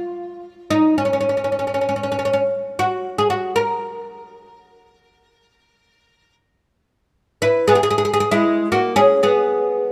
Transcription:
0.00 0.70 F4 medium
0.70 0.95 D#4 medium
0.98 1.04 C#4 medium
1.05 1.12 C#4 soft
1.13 1.19 C#4 medium
1.21 1.28 C#4 soft
1.29 1.36 C#4 soft
1.37 1.43 C#4 soft
1.44 1.51 C#4 soft
1.52 1.58 C#4 soft
1.59 1.66 C#4 soft
1.67 1.73 C#4 soft
1.74 1.80 C#4 medium
1.81 1.87 C#4 soft
1.89 1.95 C#4 medium
1.96 2.02 C#4 soft
2.03 2.10 C#4 medium
2.12 2.18 C#4 medium
2.19 2.24 C#4 medium
2.25 2.32 C#4 medium
2.33 2.41 C#4 medium
2.79 3.18 F#4 medium
3.18 3.30 G#4 medium
3.30 3.55 F#4 medium
3.56 6.35 A#4 medium
7.42 7.66 E4 medium
7.42 7.66 B4 medium
7.68 7.75 B3 medium
7.68 7.74 G#4 medium
7.75 7.82 G#4 medium
7.83 7.89 G#4 medium
7.91 7.97 G#4 medium
7.98 8.04 G#4 medium
8.05 8.12 G#4 medium
8.13 8.19 G#4 medium
8.20 8.28 G#4 medium
8.31 8.68 G#3 medium
8.31 8.67 E4 loud
8.72 8.95 A#3 medium
8.72 8.95 F#4 medium
8.96 9.20 C#4 medium
8.96 9.22 G#4 medium
9.23 9.91 B3 medium
9.23 9.91 G#4 medium

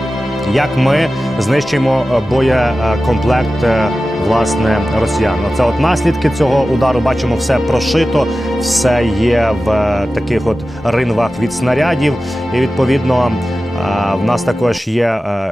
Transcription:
0.00 2.26 C2 soft
0.00 2.15 G3 soft
0.00 2.26 G3 medium
0.00 2.15 E4 soft
0.00 2.26 E4 soft
0.00 2.26 C5 medium
2.30 6.43 D2 medium
2.30 6.43 F3 medium
2.30 6.44 A3 medium
2.30 6.44 D4 medium
2.30 6.44 F4 medium
2.30 6.43 A4 medium
6.47 10.40 D2 soft
6.47 10.41 D2 soft
6.47 10.41 F3 soft
6.47 10.39 A#3 soft
6.47 10.41 C4 soft
6.47 10.39 C4 soft
6.47 10.41 A#4 medium
10.64 14.78 F1 soft
10.64 14.78 F2 soft
10.64 14.78 F3 soft
10.64 14.78 A3 soft
10.64 14.78 C4 soft
10.64 14.78 F4 soft
10.64 14.78 A4 soft
10.64 14.78 C5 soft

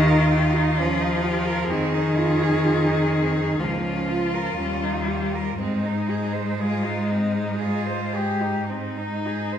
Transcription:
0.00 1.70 D#2 medium
0.00 0.78 D#3 loud
0.00 1.66 F4 medium
0.08 0.33 A#4 medium
0.31 0.57 G4 medium
0.56 0.80 D#4 medium
0.78 1.72 F3 medium
0.78 1.02 C#4 medium
1.00 1.25 D#4 medium
1.24 1.48 G4 medium
1.46 1.69 A#4 medium
1.69 3.55 F2 medium
1.69 3.61 D#3 medium
1.69 1.96 C4 medium
1.69 3.61 G#4 medium
1.94 2.19 D#4 medium
2.17 2.43 F4 medium
2.42 2.66 G#4 medium
2.64 2.88 F4 medium
2.87 3.12 D#4 soft
3.11 3.37 C4 medium
3.36 3.59 D#4 soft
3.59 4.55 C#2 medium
3.59 4.57 F3 medium
3.59 3.85 A#3 soft
3.59 5.61 F4 medium
3.84 4.11 C#4 soft
4.09 4.36 F4 medium
4.34 4.58 A#4 soft
4.57 5.56 D#2 medium
4.57 5.60 G3 medium
4.57 4.85 C#4 soft
4.83 5.10 D#4 soft
5.08 5.36 G4 soft
5.35 5.58 A#4 soft
5.58 9.54 G#2 medium
5.58 9.27 G#3 medium
5.58 5.86 C4 soft
5.58 6.50 D#4 soft
5.84 6.11 D#4 soft
6.10 6.35 G#4 soft
6.33 6.61 C5 soft
6.59 7.11 F4 medium
6.59 6.86 G#4 soft
6.85 7.13 D#4 soft
7.09 7.35 C4 soft
7.09 7.62 D#4 soft
7.34 7.59 D#4 soft
7.59 8.17 F4 medium
7.59 7.88 G#4 soft
7.86 8.15 C5 soft
8.14 8.69 G4 medium
8.14 8.43 G#4 soft
8.42 8.71 D#4 soft
8.69 8.99 C4 soft
8.69 9.59 D#4 medium
8.97 9.28 D#4 soft
9.26 9.54 G#4 soft
9.52 9.59 C5 soft

